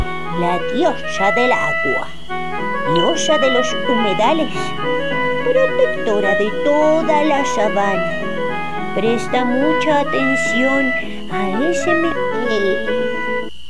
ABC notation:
X:1
M:4/4
L:1/16
Q:"Swing" 1/4=213
K:E
V:1 name="Accordion"
F3 G B2 c2 B3 B c2 d2 | e12 z4 | F3 G B2 c2 B3 B c2 d2 | e2 d2 c2 B2 G3 G F4 |
F3 G B2 c2 B3 B c2 d2 | B2 d2 c2 B2 d3 B B4 | F3 G B2 c2 B3 B c2 d2 | e2 d2 c2 B2 G3 G F4 |
F3 G B2 c2 B3 B c2 d2 | e12 z4 | F3 A c3 e d2 c2 B2 A2 | c6 B8 z2 |]
V:2 name="Flute"
z16 | z16 | F3 G B2 c2 B3 B c2 d2 | e2 d2 c2 B2 G3 G F4 |
F3 G B2 c2 B4 c2 d2 | B2 d2 c2 B2 d3 B B4 | F3 G B2 c2 B3 B c2 d2 | e2 d2 c2 B2 G4 F4 |
F3 z B2 c2 B3 B c2 d2 | e12 z4 | F4 c3 e d2 c2 B2 A2 | c6 B8 z2 |]
V:3 name="Upright piano" clef=bass
z16 | z16 | E,,4 [F,G,E]4 B,,,4 [F,G,E]4 | B,,,4 [F,G,E]4 B,,,4 [F,G,E]4 |
C,,4 [E,CD]4 G,,,4 [E,CD]4 | B,,4 [F,B,D]4 F,,4 [F,B,D]4 | E,,4 [F,G,E]4 B,,,4 [F,G,E]4 | B,,,4 [F,G,E]4 B,,,4 [F,G,E]4 |
C,,4 [E,CD]4 G,,,4 [E,CD]4 | E,,4 [G,B,E]4 B,,,4 [G,B,E]4 | F,2 C2 F,2 C2 F,2 C2 F,2 C2 | A,2 E2 A,2 E2 A,2 E2 A,2 E2 |]
V:4 name="Cello" clef=bass
E,,16- | E,,16 | E,,16- | E,,16- |
E,,16- | E,,16 | E,,16- | E,,16- |
E,,16- | E,,16 | z16 | z16 |]
V:5 name="Upright bass" clef=bass
z16 | z16 | z16 | z16 |
z16 | z16 | z16 | z16 |
z16 | z16 | F,,,8 C,,8 | A,,,8 E,,8 |]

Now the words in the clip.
la diosa del agua, diosa de los humedales, protectora de toda la sabana. Presta mucha atención a ese mensaje.